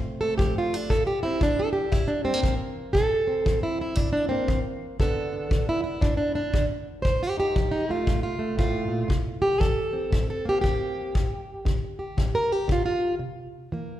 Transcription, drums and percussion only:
0.39 kick
0.90 kick
1.41 kick
1.92 kick
2.44 kick
2.95 kick
3.46 kick
3.97 kick
4.48 kick
5.00 kick
5.51 kick
6.02 kick
6.54 kick
7.05 kick
7.56 kick
8.07 kick
8.59 kick
9.10 kick
9.61 kick
10.13 kick
10.64 kick
11.15 kick
11.66 kick
12.18 kick
12.69 kick

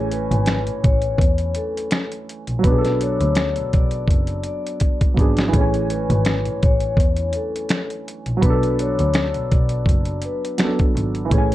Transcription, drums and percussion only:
0.12 closed hi-hat
0.31 closed hi-hat
0.46 finger snap, snare, closed hi-hat
0.67 closed hi-hat
0.84 kick, closed hi-hat
1.02 closed hi-hat
1.18 kick, closed hi-hat
1.38 closed hi-hat
1.55 closed hi-hat
1.77 closed hi-hat
1.91 finger snap, snare, closed hi-hat
2.12 closed hi-hat
2.29 closed hi-hat
2.47 closed hi-hat
2.64 kick, closed hi-hat
2.85 snare, closed hi-hat
3.01 closed hi-hat
3.21 closed hi-hat
3.35 finger snap, snare, closed hi-hat
3.56 closed hi-hat
3.73 kick, closed hi-hat
3.91 closed hi-hat
4.08 kick, closed hi-hat
4.27 closed hi-hat
4.43 closed hi-hat
4.67 closed hi-hat
4.80 kick, closed hi-hat
5.01 kick, closed hi-hat
5.17 kick, closed hi-hat
5.37 snare, closed hi-hat
5.53 kick, closed hi-hat
5.74 closed hi-hat
5.90 closed hi-hat
6.10 closed hi-hat
6.25 finger snap, snare, closed hi-hat
6.45 closed hi-hat
6.63 kick, closed hi-hat
6.80 closed hi-hat
6.97 kick, closed hi-hat
7.16 closed hi-hat
7.33 closed hi-hat
7.56 closed hi-hat
7.69 finger snap, snare, closed hi-hat
7.90 closed hi-hat
8.08 closed hi-hat
8.26 closed hi-hat
8.42 kick, closed hi-hat
8.63 closed hi-hat
8.79 closed hi-hat
8.99 closed hi-hat
9.14 finger snap, snare, closed hi-hat
9.34 closed hi-hat
9.52 kick, closed hi-hat
9.69 closed hi-hat
9.86 kick, closed hi-hat
10.05 closed hi-hat
10.22 closed hi-hat
10.45 closed hi-hat
10.58 finger snap, snare, closed hi-hat
10.79 kick, closed hi-hat
10.97 closed hi-hat
11.15 closed hi-hat
11.31 kick, closed hi-hat

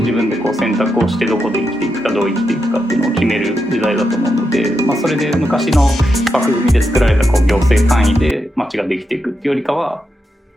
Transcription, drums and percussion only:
0.21 cabasa
0.33 cabasa
0.48 cabasa
0.75 cabasa
0.87 cabasa
1.01 low conga, cabasa
1.29 cabasa
1.41 cabasa
1.56 cabasa
1.83 cabasa
1.95 cabasa
2.10 cabasa
2.37 cabasa
2.49 cabasa
2.64 cabasa
2.91 cabasa
3.03 cabasa
3.17 low conga, cabasa
3.45 cabasa
3.57 cabasa
3.72 cabasa
3.99 cabasa
4.12 cabasa
4.26 cabasa
4.53 cabasa
4.65 cabasa
4.80 cabasa
5.07 cabasa
5.20 cabasa
5.33 low conga, cabasa
5.61 cabasa
5.73 kick, crash, cabasa
5.88 cabasa
6.00 kick
6.15 cabasa
6.27 finger snap, cabasa
6.42 cabasa
6.69 kick, cabasa
6.82 cabasa
6.96 cabasa
7.08 kick
7.23 cabasa
7.36 cabasa
7.49 finger snap, low conga, cabasa
7.77 cabasa
7.90 cabasa
8.04 cabasa
8.16 kick

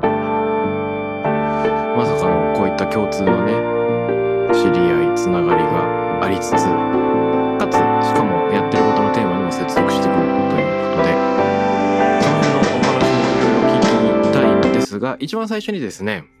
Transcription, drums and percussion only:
12.21 snare
12.41 snare
12.62 snare
12.82 snare
13.01 kick, crash
13.22 snare
13.41 closed hi-hat
13.82 snare, closed hi-hat
14.23 closed hi-hat
14.63 kick, closed hi-hat

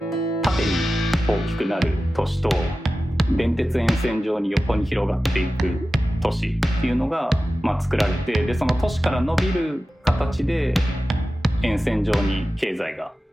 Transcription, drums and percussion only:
0.44 kick, floor tom, crash
1.13 kick, snare
1.82 kick, floor tom
2.51 kick, snare
2.85 floor tom
3.20 kick, floor tom
3.88 kick, snare
4.57 kick, floor tom
5.25 kick, snare
5.60 floor tom
5.94 kick, floor tom
6.63 kick, snare
7.32 kick, floor tom
8.00 kick, snare
8.35 floor tom
8.69 kick, floor tom
9.04 floor tom
9.38 kick, snare
10.07 kick, floor tom
10.76 kick, snare
11.10 floor tom
11.45 kick, floor tom
12.13 kick, snare

